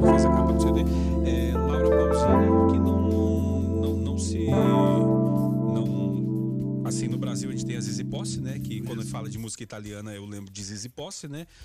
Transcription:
0.00 2.23 D2 medium
0.00 2.24 F3 medium
0.00 2.25 A3 medium
0.06 2.26 C4 medium
0.06 2.28 E4 medium
1.55 1.72 A4 soft
1.74 1.91 C5 medium
1.92 2.09 D5 medium
2.11 2.46 A4 medium
2.25 4.49 F2 medium
2.25 4.50 G3 medium
2.30 4.52 A3 medium
2.30 4.53 C4 medium
2.34 4.54 E4 medium
4.47 8.24 C3 medium
4.52 8.26 G3 medium
4.56 8.28 A3 medium
4.61 8.30 D4 medium
4.65 8.32 E4 medium

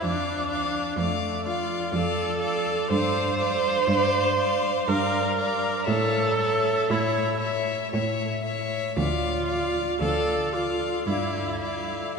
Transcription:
0.01 0.84 F2 medium
0.01 1.01 D4 medium
0.01 0.48 D5 soft
0.01 0.49 F5 soft
0.49 0.95 D5 soft
0.49 0.97 F5 soft
0.96 1.79 F2 medium
0.96 1.47 A3 medium
0.96 1.43 D5 soft
0.96 1.45 F5 soft
1.45 1.96 F4 medium
1.45 1.92 D5 soft
1.45 1.93 F5 soft
1.92 2.76 F2 medium
1.92 2.90 A4 medium
1.92 2.40 D5 soft
1.92 2.41 F5 soft
2.42 2.90 D5 soft
2.42 2.90 F5 soft
2.90 3.74 G2 medium
2.90 4.89 C5 medium
2.90 3.37 D5 soft
2.90 3.39 F5 soft
3.38 3.86 D5 soft
3.38 3.88 F5 soft
3.86 4.73 G2 medium
3.86 4.36 D5 medium
3.90 4.38 F5 soft
4.36 4.86 D5 soft
4.36 4.87 F5 soft
4.87 5.73 G2 medium
4.87 5.87 A#4 medium
4.87 5.35 D5 soft
4.87 5.37 F5 medium
5.38 5.85 D5 soft
5.38 5.85 F5 soft
5.85 6.76 A2 medium
5.85 6.92 A4 medium
5.85 6.36 C#5 medium
5.85 6.36 E5 medium
6.38 6.89 C#5 soft
6.38 6.89 E5 soft
6.90 7.79 A2 medium
6.90 7.42 E4 medium
6.90 7.40 C#5 medium
6.90 7.40 E5 soft
7.40 7.92 C#5 soft
7.40 7.92 E5 soft
7.92 8.83 A2 medium
7.92 8.44 C#5 soft
7.92 8.43 E5 soft
8.44 8.96 C#5 soft
8.44 8.95 E5 soft
8.97 9.86 D2 medium
8.97 9.97 F4 medium
8.97 9.47 D5 soft
8.97 9.47 F5 medium
9.47 9.99 D5 soft
9.47 9.99 F5 soft
10.00 10.92 D2 medium
10.00 10.55 A4 medium
10.00 10.53 D5 soft
10.00 10.52 F5 soft
10.52 11.08 F4 medium
10.52 11.06 D5 soft
10.52 11.05 F5 soft
11.06 12.03 G2 medium
11.06 12.18 E4 medium
11.06 11.61 D5 soft
11.06 11.61 F5 soft
11.62 12.17 D5 soft
11.62 12.17 F5 soft

